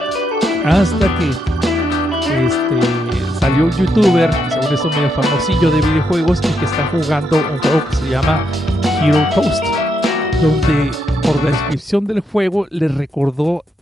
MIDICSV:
0, 0, Header, 1, 7, 480
1, 0, Start_track
1, 0, Key_signature, 2, "minor"
1, 0, Tempo, 600601
1, 815, Time_signature, 4, 2, 24, 8
1, 9380, End_track
2, 0, Start_track
2, 0, Title_t, "Clean electric guitar"
2, 0, Program_c, 0, 27
2, 10, Note_on_c, 0, 74, 89
2, 107, Note_off_c, 0, 74, 0
2, 122, Note_on_c, 0, 71, 90
2, 251, Note_off_c, 0, 71, 0
2, 251, Note_on_c, 0, 69, 100
2, 348, Note_off_c, 0, 69, 0
2, 373, Note_on_c, 0, 64, 97
2, 492, Note_off_c, 0, 64, 0
2, 492, Note_on_c, 0, 62, 76
2, 589, Note_off_c, 0, 62, 0
2, 617, Note_on_c, 0, 59, 90
2, 733, Note_off_c, 0, 59, 0
2, 733, Note_on_c, 0, 57, 74
2, 845, Note_off_c, 0, 57, 0
2, 845, Note_on_c, 0, 59, 113
2, 1064, Note_off_c, 0, 59, 0
2, 1330, Note_on_c, 0, 64, 92
2, 1452, Note_off_c, 0, 64, 0
2, 1452, Note_on_c, 0, 62, 97
2, 1670, Note_off_c, 0, 62, 0
2, 1692, Note_on_c, 0, 64, 87
2, 1789, Note_off_c, 0, 64, 0
2, 1806, Note_on_c, 0, 64, 100
2, 2258, Note_off_c, 0, 64, 0
2, 3242, Note_on_c, 0, 78, 92
2, 3367, Note_off_c, 0, 78, 0
2, 3367, Note_on_c, 0, 76, 87
2, 3487, Note_off_c, 0, 76, 0
2, 3487, Note_on_c, 0, 78, 103
2, 3593, Note_off_c, 0, 78, 0
2, 3606, Note_on_c, 0, 76, 86
2, 3722, Note_off_c, 0, 76, 0
2, 3722, Note_on_c, 0, 74, 83
2, 3853, Note_off_c, 0, 74, 0
2, 3853, Note_on_c, 0, 71, 92
2, 3966, Note_off_c, 0, 71, 0
2, 3966, Note_on_c, 0, 74, 82
2, 4185, Note_off_c, 0, 74, 0
2, 4204, Note_on_c, 0, 71, 107
2, 4657, Note_off_c, 0, 71, 0
2, 7080, Note_on_c, 0, 78, 101
2, 7207, Note_off_c, 0, 78, 0
2, 7207, Note_on_c, 0, 76, 94
2, 7307, Note_off_c, 0, 76, 0
2, 7318, Note_on_c, 0, 78, 99
2, 7428, Note_off_c, 0, 78, 0
2, 7446, Note_on_c, 0, 76, 82
2, 7546, Note_off_c, 0, 76, 0
2, 7564, Note_on_c, 0, 76, 94
2, 7671, Note_off_c, 0, 76, 0
2, 7689, Note_on_c, 0, 70, 93
2, 7787, Note_off_c, 0, 70, 0
2, 7813, Note_on_c, 0, 76, 88
2, 8028, Note_off_c, 0, 76, 0
2, 8046, Note_on_c, 0, 66, 91
2, 8497, Note_off_c, 0, 66, 0
2, 9380, End_track
3, 0, Start_track
3, 0, Title_t, "Tonewheel organ"
3, 0, Program_c, 1, 16
3, 0, Note_on_c, 1, 62, 75
3, 0, Note_on_c, 1, 66, 67
3, 0, Note_on_c, 1, 67, 77
3, 776, Note_off_c, 1, 62, 0
3, 779, Note_off_c, 1, 66, 0
3, 783, Note_off_c, 1, 67, 0
3, 809, Note_on_c, 1, 62, 63
3, 817, Note_on_c, 1, 66, 58
3, 820, Note_on_c, 1, 67, 72
3, 2702, Note_off_c, 1, 62, 0
3, 2706, Note_off_c, 1, 66, 0
3, 2708, Note_off_c, 1, 67, 0
3, 2733, Note_on_c, 1, 59, 76
3, 2739, Note_on_c, 1, 62, 71
3, 2744, Note_on_c, 1, 69, 80
3, 4624, Note_off_c, 1, 59, 0
3, 4627, Note_off_c, 1, 62, 0
3, 4630, Note_off_c, 1, 69, 0
3, 4651, Note_on_c, 1, 59, 64
3, 4658, Note_on_c, 1, 65, 59
3, 4665, Note_on_c, 1, 69, 61
3, 6542, Note_off_c, 1, 59, 0
3, 6545, Note_off_c, 1, 65, 0
3, 6549, Note_off_c, 1, 69, 0
3, 6570, Note_on_c, 1, 58, 77
3, 6573, Note_on_c, 1, 64, 72
3, 6582, Note_on_c, 1, 55, 88
3, 8460, Note_off_c, 1, 58, 0
3, 8462, Note_off_c, 1, 64, 0
3, 8466, Note_off_c, 1, 55, 0
3, 8488, Note_on_c, 1, 61, 67
3, 8491, Note_on_c, 1, 62, 55
3, 8500, Note_on_c, 1, 69, 76
3, 9380, Note_off_c, 1, 61, 0
3, 9380, Note_off_c, 1, 62, 0
3, 9380, Note_off_c, 1, 69, 0
3, 9380, End_track
4, 0, Start_track
4, 0, Title_t, "Clean electric guitar"
4, 0, Program_c, 2, 27
4, 807, Note_on_c, 2, 52, 69
4, 814, Note_on_c, 2, 59, 76
4, 817, Note_on_c, 2, 62, 76
4, 823, Note_on_c, 2, 67, 73
4, 959, Note_off_c, 2, 52, 0
4, 962, Note_off_c, 2, 59, 0
4, 964, Note_off_c, 2, 62, 0
4, 966, Note_off_c, 2, 67, 0
4, 1405, Note_on_c, 2, 67, 59
4, 1419, Note_on_c, 2, 62, 54
4, 1429, Note_on_c, 2, 59, 44
4, 1518, Note_off_c, 2, 59, 0
4, 1518, Note_on_c, 2, 52, 81
4, 1524, Note_off_c, 2, 62, 0
4, 1526, Note_off_c, 2, 67, 0
4, 1528, Note_on_c, 2, 59, 81
4, 1533, Note_on_c, 2, 62, 77
4, 1536, Note_on_c, 2, 67, 92
4, 1632, Note_off_c, 2, 67, 0
4, 1638, Note_off_c, 2, 62, 0
4, 1646, Note_off_c, 2, 59, 0
4, 1651, Note_off_c, 2, 52, 0
4, 1999, Note_on_c, 2, 52, 60
4, 2009, Note_on_c, 2, 59, 66
4, 2015, Note_on_c, 2, 62, 68
4, 2022, Note_on_c, 2, 67, 70
4, 2121, Note_off_c, 2, 67, 0
4, 2129, Note_off_c, 2, 62, 0
4, 2132, Note_off_c, 2, 52, 0
4, 2134, Note_off_c, 2, 59, 0
4, 2244, Note_on_c, 2, 52, 74
4, 2253, Note_on_c, 2, 59, 82
4, 2255, Note_on_c, 2, 62, 77
4, 2262, Note_on_c, 2, 67, 87
4, 2398, Note_off_c, 2, 52, 0
4, 2402, Note_off_c, 2, 59, 0
4, 2403, Note_off_c, 2, 62, 0
4, 2407, Note_off_c, 2, 67, 0
4, 2732, Note_on_c, 2, 57, 88
4, 2738, Note_on_c, 2, 62, 94
4, 2749, Note_on_c, 2, 66, 96
4, 2882, Note_off_c, 2, 57, 0
4, 2885, Note_off_c, 2, 62, 0
4, 2891, Note_off_c, 2, 66, 0
4, 3334, Note_on_c, 2, 66, 56
4, 3359, Note_on_c, 2, 62, 43
4, 3454, Note_off_c, 2, 66, 0
4, 3455, Note_off_c, 2, 62, 0
4, 3455, Note_on_c, 2, 57, 68
4, 3465, Note_on_c, 2, 62, 68
4, 3472, Note_on_c, 2, 66, 78
4, 3568, Note_off_c, 2, 66, 0
4, 3580, Note_off_c, 2, 57, 0
4, 3583, Note_off_c, 2, 62, 0
4, 3932, Note_on_c, 2, 57, 67
4, 3945, Note_on_c, 2, 62, 68
4, 3954, Note_on_c, 2, 66, 66
4, 4048, Note_off_c, 2, 66, 0
4, 4059, Note_off_c, 2, 57, 0
4, 4066, Note_off_c, 2, 62, 0
4, 4170, Note_on_c, 2, 57, 78
4, 4179, Note_on_c, 2, 62, 89
4, 4187, Note_on_c, 2, 66, 95
4, 4321, Note_off_c, 2, 57, 0
4, 4326, Note_off_c, 2, 62, 0
4, 4330, Note_off_c, 2, 66, 0
4, 4653, Note_on_c, 2, 53, 73
4, 4660, Note_on_c, 2, 59, 76
4, 4666, Note_on_c, 2, 62, 80
4, 4672, Note_on_c, 2, 67, 78
4, 4802, Note_off_c, 2, 53, 0
4, 4806, Note_off_c, 2, 59, 0
4, 4809, Note_off_c, 2, 62, 0
4, 4812, Note_off_c, 2, 67, 0
4, 5256, Note_on_c, 2, 67, 60
4, 5269, Note_on_c, 2, 62, 52
4, 5282, Note_on_c, 2, 59, 50
4, 5364, Note_off_c, 2, 59, 0
4, 5368, Note_on_c, 2, 53, 92
4, 5371, Note_off_c, 2, 62, 0
4, 5373, Note_on_c, 2, 59, 89
4, 5375, Note_off_c, 2, 67, 0
4, 5381, Note_on_c, 2, 62, 99
4, 5387, Note_on_c, 2, 67, 93
4, 5489, Note_off_c, 2, 67, 0
4, 5494, Note_off_c, 2, 62, 0
4, 5497, Note_off_c, 2, 53, 0
4, 5500, Note_off_c, 2, 59, 0
4, 5852, Note_on_c, 2, 53, 71
4, 5862, Note_on_c, 2, 59, 65
4, 5869, Note_on_c, 2, 62, 81
4, 5877, Note_on_c, 2, 67, 72
4, 5968, Note_off_c, 2, 67, 0
4, 5974, Note_off_c, 2, 62, 0
4, 5979, Note_off_c, 2, 53, 0
4, 5979, Note_off_c, 2, 59, 0
4, 6090, Note_on_c, 2, 53, 90
4, 6100, Note_on_c, 2, 59, 86
4, 6103, Note_on_c, 2, 62, 105
4, 6110, Note_on_c, 2, 67, 96
4, 6241, Note_off_c, 2, 53, 0
4, 6246, Note_off_c, 2, 59, 0
4, 6248, Note_off_c, 2, 62, 0
4, 6251, Note_off_c, 2, 67, 0
4, 6570, Note_on_c, 2, 52, 92
4, 6578, Note_on_c, 2, 58, 79
4, 6583, Note_on_c, 2, 61, 91
4, 6588, Note_on_c, 2, 67, 90
4, 6721, Note_off_c, 2, 52, 0
4, 6725, Note_off_c, 2, 58, 0
4, 6728, Note_off_c, 2, 61, 0
4, 6730, Note_off_c, 2, 67, 0
4, 7169, Note_on_c, 2, 67, 57
4, 7183, Note_on_c, 2, 61, 56
4, 7192, Note_on_c, 2, 58, 46
4, 7286, Note_off_c, 2, 58, 0
4, 7287, Note_on_c, 2, 52, 81
4, 7291, Note_off_c, 2, 61, 0
4, 7291, Note_off_c, 2, 67, 0
4, 7295, Note_on_c, 2, 58, 79
4, 7301, Note_on_c, 2, 61, 76
4, 7306, Note_on_c, 2, 67, 88
4, 7408, Note_off_c, 2, 67, 0
4, 7414, Note_off_c, 2, 61, 0
4, 7416, Note_off_c, 2, 52, 0
4, 7420, Note_off_c, 2, 58, 0
4, 7773, Note_on_c, 2, 52, 70
4, 7783, Note_on_c, 2, 58, 68
4, 7791, Note_on_c, 2, 61, 67
4, 7796, Note_on_c, 2, 67, 67
4, 7889, Note_off_c, 2, 67, 0
4, 7896, Note_off_c, 2, 61, 0
4, 7899, Note_off_c, 2, 52, 0
4, 7904, Note_off_c, 2, 58, 0
4, 8015, Note_on_c, 2, 52, 85
4, 8023, Note_on_c, 2, 58, 93
4, 8029, Note_on_c, 2, 61, 88
4, 8031, Note_on_c, 2, 67, 86
4, 8163, Note_off_c, 2, 52, 0
4, 8167, Note_off_c, 2, 58, 0
4, 8170, Note_off_c, 2, 61, 0
4, 8171, Note_off_c, 2, 67, 0
4, 8493, Note_on_c, 2, 57, 77
4, 8502, Note_on_c, 2, 62, 74
4, 8509, Note_on_c, 2, 66, 88
4, 8642, Note_off_c, 2, 57, 0
4, 8646, Note_off_c, 2, 62, 0
4, 8649, Note_off_c, 2, 66, 0
4, 9091, Note_on_c, 2, 66, 59
4, 9116, Note_on_c, 2, 62, 53
4, 9206, Note_on_c, 2, 57, 94
4, 9209, Note_off_c, 2, 62, 0
4, 9211, Note_off_c, 2, 66, 0
4, 9218, Note_on_c, 2, 62, 90
4, 9225, Note_on_c, 2, 66, 107
4, 9329, Note_off_c, 2, 66, 0
4, 9335, Note_off_c, 2, 57, 0
4, 9341, Note_off_c, 2, 62, 0
4, 9380, End_track
5, 0, Start_track
5, 0, Title_t, "Fingered electric bass"
5, 0, Program_c, 3, 33
5, 0, Note_on_c, 3, 52, 85
5, 88, Note_off_c, 3, 52, 0
5, 569, Note_on_c, 3, 40, 97
5, 780, Note_off_c, 3, 40, 0
5, 810, Note_on_c, 3, 40, 92
5, 1021, Note_off_c, 3, 40, 0
5, 1176, Note_on_c, 3, 40, 84
5, 2012, Note_off_c, 3, 40, 0
5, 2490, Note_on_c, 3, 42, 83
5, 2702, Note_off_c, 3, 42, 0
5, 2733, Note_on_c, 3, 35, 110
5, 3051, Note_off_c, 3, 35, 0
5, 3095, Note_on_c, 3, 47, 81
5, 3932, Note_off_c, 3, 47, 0
5, 4413, Note_on_c, 3, 35, 87
5, 4624, Note_off_c, 3, 35, 0
5, 4652, Note_on_c, 3, 31, 87
5, 4863, Note_off_c, 3, 31, 0
5, 5019, Note_on_c, 3, 31, 80
5, 5854, Note_off_c, 3, 31, 0
5, 6336, Note_on_c, 3, 37, 87
5, 6545, Note_off_c, 3, 37, 0
5, 6576, Note_on_c, 3, 30, 94
5, 6893, Note_off_c, 3, 30, 0
5, 6939, Note_on_c, 3, 42, 81
5, 7773, Note_off_c, 3, 42, 0
5, 8251, Note_on_c, 3, 34, 89
5, 8462, Note_off_c, 3, 34, 0
5, 8494, Note_on_c, 3, 35, 108
5, 8703, Note_off_c, 3, 35, 0
5, 8857, Note_on_c, 3, 35, 83
5, 9375, Note_off_c, 3, 35, 0
5, 9380, End_track
6, 0, Start_track
6, 0, Title_t, "Muted clean electric guitar strokes"
6, 1042, Note_on_c, 9, 29, 39
6, 1122, Note_off_c, 9, 29, 0
6, 1170, Note_on_c, 9, 29, 47
6, 1250, Note_off_c, 9, 29, 0
6, 1282, Note_on_c, 9, 29, 37
6, 1362, Note_off_c, 9, 29, 0
6, 1642, Note_on_c, 9, 29, 46
6, 1722, Note_off_c, 9, 29, 0
6, 1885, Note_on_c, 9, 29, 41
6, 1965, Note_off_c, 9, 29, 0
6, 2131, Note_on_c, 9, 29, 46
6, 2211, Note_off_c, 9, 29, 0
6, 2486, Note_on_c, 9, 29, 45
6, 2566, Note_off_c, 9, 29, 0
6, 2615, Note_on_c, 9, 29, 52
6, 2695, Note_off_c, 9, 29, 0
6, 2971, Note_on_c, 9, 29, 44
6, 3051, Note_off_c, 9, 29, 0
6, 3092, Note_on_c, 9, 29, 40
6, 3172, Note_off_c, 9, 29, 0
6, 3215, Note_on_c, 9, 29, 36
6, 3295, Note_off_c, 9, 29, 0
6, 3577, Note_on_c, 9, 29, 47
6, 3657, Note_off_c, 9, 29, 0
6, 3821, Note_on_c, 9, 29, 40
6, 3901, Note_off_c, 9, 29, 0
6, 4058, Note_on_c, 9, 29, 43
6, 4138, Note_off_c, 9, 29, 0
6, 4416, Note_on_c, 9, 29, 43
6, 4496, Note_off_c, 9, 29, 0
6, 4540, Note_on_c, 9, 29, 46
6, 4620, Note_off_c, 9, 29, 0
6, 4897, Note_on_c, 9, 29, 43
6, 4977, Note_off_c, 9, 29, 0
6, 5019, Note_on_c, 9, 29, 53
6, 5099, Note_off_c, 9, 29, 0
6, 5133, Note_on_c, 9, 29, 45
6, 5213, Note_off_c, 9, 29, 0
6, 5499, Note_on_c, 9, 29, 45
6, 5579, Note_off_c, 9, 29, 0
6, 5738, Note_on_c, 9, 29, 42
6, 5818, Note_off_c, 9, 29, 0
6, 5977, Note_on_c, 9, 29, 45
6, 6057, Note_off_c, 9, 29, 0
6, 6329, Note_on_c, 9, 29, 47
6, 6409, Note_off_c, 9, 29, 0
6, 6453, Note_on_c, 9, 29, 48
6, 6533, Note_off_c, 9, 29, 0
6, 6811, Note_on_c, 9, 29, 49
6, 6891, Note_off_c, 9, 29, 0
6, 6933, Note_on_c, 9, 29, 45
6, 7013, Note_off_c, 9, 29, 0
6, 7049, Note_on_c, 9, 29, 38
6, 7129, Note_off_c, 9, 29, 0
6, 7418, Note_on_c, 9, 29, 45
6, 7497, Note_off_c, 9, 29, 0
6, 7656, Note_on_c, 9, 29, 43
6, 7736, Note_off_c, 9, 29, 0
6, 7898, Note_on_c, 9, 29, 45
6, 7978, Note_off_c, 9, 29, 0
6, 8257, Note_on_c, 9, 29, 36
6, 8337, Note_off_c, 9, 29, 0
6, 8377, Note_on_c, 9, 29, 43
6, 8457, Note_off_c, 9, 29, 0
6, 8733, Note_on_c, 9, 29, 42
6, 8813, Note_off_c, 9, 29, 0
6, 8854, Note_on_c, 9, 29, 54
6, 8934, Note_off_c, 9, 29, 0
6, 8972, Note_on_c, 9, 29, 38
6, 9052, Note_off_c, 9, 29, 0
6, 9338, Note_on_c, 9, 29, 45
6, 9380, Note_off_c, 9, 29, 0
6, 9380, End_track
7, 0, Start_track
7, 0, Title_t, "Drums"
7, 90, Note_on_c, 9, 42, 65
7, 170, Note_off_c, 9, 42, 0
7, 328, Note_on_c, 9, 42, 85
7, 340, Note_on_c, 9, 38, 112
7, 407, Note_off_c, 9, 42, 0
7, 420, Note_off_c, 9, 38, 0
7, 570, Note_on_c, 9, 36, 79
7, 570, Note_on_c, 9, 46, 66
7, 583, Note_on_c, 9, 38, 28
7, 650, Note_off_c, 9, 36, 0
7, 650, Note_off_c, 9, 46, 0
7, 663, Note_off_c, 9, 38, 0
7, 810, Note_on_c, 9, 36, 108
7, 810, Note_on_c, 9, 42, 76
7, 890, Note_off_c, 9, 36, 0
7, 890, Note_off_c, 9, 42, 0
7, 950, Note_on_c, 9, 38, 36
7, 1030, Note_off_c, 9, 38, 0
7, 1053, Note_on_c, 9, 42, 68
7, 1133, Note_off_c, 9, 42, 0
7, 1175, Note_on_c, 9, 36, 79
7, 1255, Note_off_c, 9, 36, 0
7, 1292, Note_on_c, 9, 42, 84
7, 1305, Note_on_c, 9, 38, 108
7, 1372, Note_off_c, 9, 42, 0
7, 1385, Note_off_c, 9, 38, 0
7, 1532, Note_on_c, 9, 42, 56
7, 1612, Note_off_c, 9, 42, 0
7, 1773, Note_on_c, 9, 42, 82
7, 1853, Note_off_c, 9, 42, 0
7, 2012, Note_on_c, 9, 42, 63
7, 2092, Note_off_c, 9, 42, 0
7, 2248, Note_on_c, 9, 42, 72
7, 2261, Note_on_c, 9, 38, 106
7, 2328, Note_off_c, 9, 42, 0
7, 2341, Note_off_c, 9, 38, 0
7, 2492, Note_on_c, 9, 36, 78
7, 2492, Note_on_c, 9, 46, 66
7, 2572, Note_off_c, 9, 36, 0
7, 2572, Note_off_c, 9, 46, 0
7, 2732, Note_on_c, 9, 36, 111
7, 2732, Note_on_c, 9, 42, 79
7, 2811, Note_off_c, 9, 42, 0
7, 2812, Note_off_c, 9, 36, 0
7, 2971, Note_on_c, 9, 42, 70
7, 3050, Note_off_c, 9, 42, 0
7, 3096, Note_on_c, 9, 36, 80
7, 3176, Note_off_c, 9, 36, 0
7, 3214, Note_on_c, 9, 42, 92
7, 3227, Note_on_c, 9, 38, 113
7, 3294, Note_off_c, 9, 42, 0
7, 3307, Note_off_c, 9, 38, 0
7, 3451, Note_on_c, 9, 42, 65
7, 3452, Note_on_c, 9, 36, 73
7, 3531, Note_off_c, 9, 42, 0
7, 3532, Note_off_c, 9, 36, 0
7, 3692, Note_on_c, 9, 42, 86
7, 3772, Note_off_c, 9, 42, 0
7, 3932, Note_on_c, 9, 42, 68
7, 4012, Note_off_c, 9, 42, 0
7, 4175, Note_on_c, 9, 42, 85
7, 4187, Note_on_c, 9, 38, 96
7, 4254, Note_off_c, 9, 42, 0
7, 4267, Note_off_c, 9, 38, 0
7, 4412, Note_on_c, 9, 46, 77
7, 4413, Note_on_c, 9, 36, 78
7, 4492, Note_off_c, 9, 46, 0
7, 4493, Note_off_c, 9, 36, 0
7, 4652, Note_on_c, 9, 42, 82
7, 4654, Note_on_c, 9, 36, 110
7, 4732, Note_off_c, 9, 42, 0
7, 4734, Note_off_c, 9, 36, 0
7, 4895, Note_on_c, 9, 42, 66
7, 4975, Note_off_c, 9, 42, 0
7, 5018, Note_on_c, 9, 36, 78
7, 5098, Note_off_c, 9, 36, 0
7, 5134, Note_on_c, 9, 42, 76
7, 5147, Note_on_c, 9, 38, 117
7, 5214, Note_off_c, 9, 42, 0
7, 5227, Note_off_c, 9, 38, 0
7, 5374, Note_on_c, 9, 42, 53
7, 5454, Note_off_c, 9, 42, 0
7, 5613, Note_on_c, 9, 42, 78
7, 5693, Note_off_c, 9, 42, 0
7, 5854, Note_on_c, 9, 42, 61
7, 5934, Note_off_c, 9, 42, 0
7, 6095, Note_on_c, 9, 42, 79
7, 6108, Note_on_c, 9, 38, 114
7, 6175, Note_off_c, 9, 42, 0
7, 6188, Note_off_c, 9, 38, 0
7, 6335, Note_on_c, 9, 36, 79
7, 6338, Note_on_c, 9, 46, 76
7, 6415, Note_off_c, 9, 36, 0
7, 6418, Note_off_c, 9, 46, 0
7, 6576, Note_on_c, 9, 36, 113
7, 6577, Note_on_c, 9, 42, 78
7, 6656, Note_off_c, 9, 36, 0
7, 6657, Note_off_c, 9, 42, 0
7, 6820, Note_on_c, 9, 42, 74
7, 6900, Note_off_c, 9, 42, 0
7, 6939, Note_on_c, 9, 36, 76
7, 7019, Note_off_c, 9, 36, 0
7, 7054, Note_on_c, 9, 42, 93
7, 7067, Note_on_c, 9, 38, 104
7, 7134, Note_off_c, 9, 42, 0
7, 7147, Note_off_c, 9, 38, 0
7, 7293, Note_on_c, 9, 42, 68
7, 7373, Note_off_c, 9, 42, 0
7, 7432, Note_on_c, 9, 38, 35
7, 7512, Note_off_c, 9, 38, 0
7, 7533, Note_on_c, 9, 42, 82
7, 7613, Note_off_c, 9, 42, 0
7, 7772, Note_on_c, 9, 42, 64
7, 7852, Note_off_c, 9, 42, 0
7, 8011, Note_on_c, 9, 42, 81
7, 8024, Note_on_c, 9, 38, 112
7, 8091, Note_off_c, 9, 42, 0
7, 8104, Note_off_c, 9, 38, 0
7, 8251, Note_on_c, 9, 46, 72
7, 8253, Note_on_c, 9, 36, 82
7, 8331, Note_off_c, 9, 46, 0
7, 8333, Note_off_c, 9, 36, 0
7, 8491, Note_on_c, 9, 42, 77
7, 8494, Note_on_c, 9, 36, 101
7, 8571, Note_off_c, 9, 42, 0
7, 8574, Note_off_c, 9, 36, 0
7, 8732, Note_on_c, 9, 42, 66
7, 8812, Note_off_c, 9, 42, 0
7, 8858, Note_on_c, 9, 36, 72
7, 8938, Note_off_c, 9, 36, 0
7, 8974, Note_on_c, 9, 42, 78
7, 8987, Note_on_c, 9, 38, 116
7, 9054, Note_off_c, 9, 42, 0
7, 9067, Note_off_c, 9, 38, 0
7, 9213, Note_on_c, 9, 42, 56
7, 9293, Note_off_c, 9, 42, 0
7, 9350, Note_on_c, 9, 38, 38
7, 9380, Note_off_c, 9, 38, 0
7, 9380, End_track
0, 0, End_of_file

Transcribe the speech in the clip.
hasta que este salió un youtuber que según eso medio famosillo de videojuegos y que está jugando un juego que se llama Hero Toast, donde por la descripción del juego le recordó